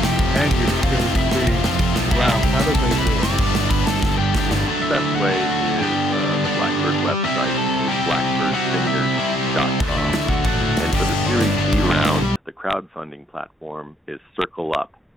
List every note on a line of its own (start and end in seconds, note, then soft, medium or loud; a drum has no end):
0.00 0.15 F1 medium
0.00 0.34 F2 medium
0.00 0.35 C3 medium
0.00 0.35 F3 medium
0.00 0.34 A3 loud
0.00 0.34 C4 loud
0.00 0.79 G4 medium
0.00 snare loud
0.04 0.86 G5 medium
0.19 0.31 F1 loud
0.19 kick loud
0.19 crash medium
0.35 0.47 F1 loud
0.35 0.50 F2 medium
0.35 0.51 C3 medium
0.35 0.51 F3 medium
0.35 0.50 A3 medium
0.35 0.54 C4 medium
0.35 snare loud
0.51 0.80 F2 medium
0.51 0.63 F2 loud
0.51 0.82 C3 medium
0.51 0.82 F3 medium
0.51 0.83 A3 medium
0.51 0.85 C4 medium
0.51 kick loud
0.51 crash medium
0.67 0.79 F1 loud
0.67 0.83 C3 medium
0.67 0.82 F3 medium
0.67 snare loud
0.71 0.83 F2 medium
0.82 0.95 F1 loud
0.82 1.62 F2 loud
0.82 1.62 C3 loud
0.82 1.62 F3 loud
0.82 1.63 A3 loud
0.82 1.13 F4 medium
0.82 1.16 F5 medium
0.82 kick loud
0.82 crash medium
0.86 1.61 C4 loud
0.99 1.11 F1 medium
0.99 snare loud
1.15 1.27 F1 medium
1.15 1.46 E4 medium
1.15 1.48 E5 medium
1.15 kick loud
1.15 crash medium
1.31 1.43 F1 medium
1.31 snare loud
1.47 1.59 F1 loud
1.47 1.63 F4 medium
1.47 1.63 F5 loud
1.47 kick loud
1.47 crash medium
1.63 1.75 F1 loud
1.63 1.78 F2 medium
1.63 1.79 C3 medium
1.63 1.79 F3 medium
1.63 1.79 A3 medium
1.63 1.78 C4 medium
1.63 1.95 F4 medium
1.63 1.94 F5 loud
1.63 snare loud
1.79 2.10 F2 medium
1.79 1.91 F2 loud
1.79 2.10 C3 medium
1.79 2.11 F3 medium
1.79 2.12 A3 medium
1.79 2.12 C4 medium
1.79 kick loud
1.79 crash medium
1.95 2.07 B1 loud
1.95 2.12 F2 medium
1.95 2.11 C3 medium
1.95 2.10 F3 loud
1.95 snare loud
2.11 2.23 C2 loud
2.11 2.90 C3 loud
2.11 2.91 G3 medium
2.11 2.91 C4 loud
2.11 2.41 E4 medium
2.11 2.89 E4 loud
2.11 2.45 E5 medium
2.11 kick loud
2.11 crash medium
2.27 2.39 C2 loud
2.27 snare loud
2.43 2.55 C2 loud
2.43 2.73 G4 medium
2.43 2.74 G5 medium
2.43 kick loud
2.43 crash medium
2.60 2.71 C2 loud
2.60 snare loud
2.74 2.87 C2 medium
2.74 2.97 A4 medium
2.74 2.97 A5 loud
2.74 kick loud
2.74 crash medium
2.91 3.03 C2 loud
2.91 3.05 C3 medium
2.91 3.06 G3 medium
2.91 3.07 C4 medium
2.91 3.06 E4 medium
2.91 snare loud
2.98 3.22 B4 medium
2.98 3.23 B5 loud
3.06 3.38 C3 medium
3.06 3.19 C3 loud
3.06 3.38 G3 medium
3.06 3.39 C4 medium
3.06 3.39 E4 medium
3.06 kick loud
3.06 crash medium
3.23 3.35 F#1 loud
3.23 3.40 C3 medium
3.23 3.39 G3 medium
3.23 3.38 C4 loud
3.23 3.69 D5 medium
3.23 3.70 D6 loud
3.23 snare loud
3.38 3.51 G1 loud
3.38 4.18 G2 medium
3.38 4.18 D3 medium
3.38 4.19 G3 loud
3.38 4.19 B3 loud
3.38 4.18 D4 loud
3.38 kick loud
3.38 crash medium
3.54 3.66 G1 loud
3.54 snare loud
3.70 3.82 G1 medium
3.70 3.86 B4 medium
3.70 3.85 B5 loud
3.70 kick loud
3.70 crash medium
3.86 3.98 G1 medium
3.86 4.17 A4 medium
3.86 4.17 A5 loud
3.86 snare loud
4.03 4.15 G1 loud
4.03 kick loud
4.03 snare medium
4.18 4.31 G1 loud
4.18 4.35 G3 medium
4.18 4.35 B3 medium
4.18 4.34 D4 medium
4.18 4.49 G4 medium
4.18 4.48 G5 medium
4.22 4.33 G2 medium
4.22 4.34 D3 medium
4.34 4.66 G2 medium
4.34 4.46 G2 loud
4.34 4.65 D3 medium
4.34 4.67 G3 medium
4.34 4.67 B3 medium
4.34 4.68 D4 medium
4.34 kick loud
4.34 snare loud
4.50 4.63 G1 medium
4.50 4.67 G2 medium
4.50 4.65 D3 medium
4.50 4.66 G3 loud
4.50 snare loud
4.66 5.30 D3 medium
4.66 5.31 F#3 medium
4.66 5.31 A3 loud
4.66 5.32 D4 medium
4.82 5.13 E4 medium
4.82 5.15 E5 medium
5.15 5.30 F#4 medium
5.15 5.29 F#5 medium
5.30 5.78 D3 medium
5.30 5.79 F#3 medium
5.30 5.80 A3 medium
5.30 5.76 F#4 medium
5.30 5.79 F#5 medium
5.34 5.80 D4 medium
5.79 6.43 G2 medium
5.79 6.44 D3 medium
5.79 6.46 G3 medium
5.79 6.44 B3 medium
5.79 6.10 G4 medium
5.79 6.12 G5 loud
5.83 6.43 D4 loud
6.12 7.04 D4 medium
6.12 7.04 D5 medium
6.44 7.09 G2 medium
6.44 7.09 D3 medium
6.44 7.24 G3 medium
6.44 7.08 B3 medium
6.44 7.07 D4 medium
7.23 7.87 C3 medium
7.23 7.88 G3 medium
7.23 7.88 C4 loud
7.23 7.39 E4 medium
7.23 7.89 E4 loud
7.23 7.41 E5 loud
7.42 7.56 C4 medium
7.42 7.58 C5 medium
7.57 7.87 A4 medium
7.57 7.90 A5 loud
7.88 8.51 C3 medium
7.88 8.52 G3 medium
7.88 8.53 C4 medium
7.88 8.53 E4 medium
7.88 8.49 G4 medium
7.88 8.49 G5 loud
8.52 9.15 C3 medium
8.52 9.16 G3 medium
8.52 9.17 C4 loud
8.52 9.17 E4 loud
8.52 8.83 F#4 medium
8.52 8.83 F#5 medium
8.87 9.01 E4 medium
8.87 9.01 E5 loud
9.02 9.32 E4 medium
9.02 9.31 E5 medium
9.16 9.79 C3 medium
9.16 9.80 G3 medium
9.16 9.81 C4 medium
9.20 9.81 E4 medium
9.80 9.94 D2 medium
9.80 10.43 D3 medium
9.80 10.45 F#3 medium
9.80 10.45 A3 medium
9.80 10.46 D4 medium
9.80 kick loud
9.80 crash medium
9.89 9.96 D5 medium
9.96 10.10 D2 medium
9.96 10.27 E4 medium
9.96 10.27 E5 medium
10.12 10.26 D2 medium
10.12 snare loud
10.12 crash medium
10.28 10.42 D2 medium
10.28 10.45 F#4 medium
10.28 10.45 F#5 medium
10.28 kick medium
10.44 10.58 A1 medium
10.44 10.92 D3 medium
10.44 10.93 F#3 medium
10.44 10.93 A3 medium
10.44 10.94 D4 medium
10.44 10.91 F#4 medium
10.44 10.90 F#5 medium
10.44 kick loud
10.44 crash medium
10.61 10.74 A2 loud
10.76 10.90 D2 loud
10.76 snare loud
10.76 crash medium
10.93 11.06 G1 medium
10.93 11.56 G2 loud
10.93 11.57 D3 loud
10.93 11.58 G3 medium
10.93 11.56 B3 medium
10.93 11.24 G4 medium
10.93 11.27 G5 medium
10.93 kick loud
10.93 crash loud
10.97 11.55 D4 loud
11.08 11.22 G1 loud
11.08 crash medium
11.24 11.38 G1 medium
11.24 12.18 D4 medium
11.24 11.91 D5 medium
11.40 11.54 G1 medium
11.40 snare loud
11.40 crash medium
11.57 11.71 G1 medium
11.57 12.22 G2 medium
11.57 12.21 D3 medium
11.57 12.36 G3 medium
11.57 12.21 B3 medium
11.57 12.20 D4 medium
11.72 11.86 G1 medium
11.72 kick loud
11.72 crash medium
11.88 12.02 G1 loud
11.88 12.18 C5 medium
12.05 12.18 G1 medium
12.05 snare loud
12.05 crash medium
12.21 12.35 B1 loud